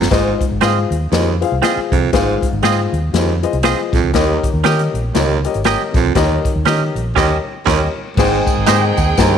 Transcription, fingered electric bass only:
0.01 G1
0.11 G#1
0.51 G#1
0.62 G#2
0.91 D#2
1.12 F2
1.52 C2
1.77 muted fingered electric bass stroke
1.92 C2
2.13 G#1
2.52 G#1
2.63 G#2
2.93 D#2
3.13 F2
3.53 C2
3.93 A#1
4.03 C#2
4.14 D#2
4.54 D#2
4.65 D#3
4.94 A#1
5.15 C#2
5.55 G#1
5.94 A#1
6.06 C#2
6.15 D#2
6.55 D#2
6.66 D#3
6.95 A#1
7.17 D#2
7.67 D#2
8.17 G#1
8.57 G#1
8.68 G#2
8.98 D#2
9.18 G2

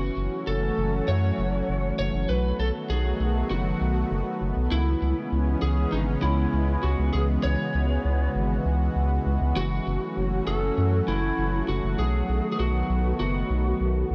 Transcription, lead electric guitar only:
Already playing: F#4
0.47 A4
1.08 C#5
1.99 C#5
2.29 B4
2.60 A4
2.90 G#4
3.51 F#4
4.72 E4
5.62 G#4
5.92 D#4
6.22 E4
6.83 F#4
7.13 G#4
7.43 C#5
9.57 F#4
10.47 A4
11.08 E4
11.69 F#4
11.99 G#4
12.52 G#4
12.59 F#4
13.20 F#4

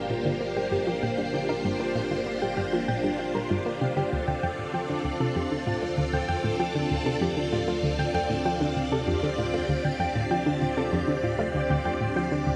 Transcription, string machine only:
Already playing: A#3 D4 F4 G4 C5
4.12 C4 A4 D5
9.07 G4

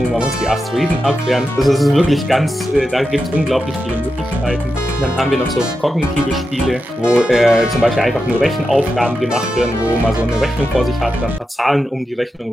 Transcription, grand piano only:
0.05 D#3 D#4 D#5
0.20 A3 A4 C5
0.48 A3 A4 C5
0.76 D#3 D#4 D#5
1.04 D#3 D#4 D#5
1.33 A#3 A#4
1.47 A#3 A#4
1.61 D3 D4 D5
1.90 F3 F4 A#4
2.17 D#3 D#4 D#5
2.32 D#3 D#4 D#5
2.47 F#3 F#4 G#4
2.76 F#3 F#4 G#4
3.04 D#3 D#4 D#5
3.32 D#3 D#4 D#5
3.61 A3 A4 C5
3.75 A3 A4 C5
3.89 D#3 D#4 D#5
4.18 A3 A4 C5
4.46 D3 D4 D5
4.60 D3 D4 D5
4.74 F3 F4 A#4
5.02 F3 F4 A#4
5.31 D3 D4 D5
5.60 D#3 D#4 D#5
6.02 C#4 D#4 F#4
6.17 C#4 D#4 F#4
6.32 C#4 D#4 F#4
6.60 C#4 D#4 F#4
6.89 D#3 D#4 D#5
7.02 F#3 F#4 A#4
7.31 F#3 F#4 A#4
7.59 D#3 D#4 D#5
7.88 D#3 D#4 D#5
8.16 F#3 F#4 G#4
8.29 F#3 F#4 G#4
8.43 D#3 D#4 D#5
8.72 F#3 F#4 G#4
9.01 D#3 D#4 D#5
9.15 D#3 D#4 D#5
9.29 A3 A4 C5
9.57 A3 A4 C5
9.86 D#3 D#4 D#5
10.15 D#3 D#4 D#5
10.43 A#3 A#4
10.57 A#3 A#4
10.71 D3 D4 D5
11.00 F3 F4 A#4
11.28 D#3 D#4 D#5

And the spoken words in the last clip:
man muss die Asteroiden abwehren. Also es ist wirklich ganz äh, da gibt es unglaublich viele Möglichkeiten. Dann haben wir noch so kognitive Spiele, wo äh, zum Beispiel einfach nur Rechenaufgaben gemacht werden, wo man so eine Rechnung vor sich hat, dann paar Zahlen um die Rechnung